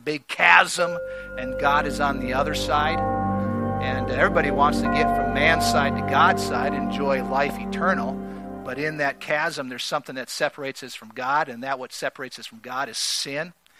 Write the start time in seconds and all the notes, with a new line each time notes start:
0.79 G1 G2 A#3 C5
2.74 C4 D5
2.99 G4
4.85 F4
5.64 G3
6.32 C4
7.85 D#5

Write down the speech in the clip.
big chasm, and God is on the other side. And everybody wants to get from man's side to God's side, enjoy life eternal. But in that chasm, there's something that separates us from God, and that what separates us from God is sin.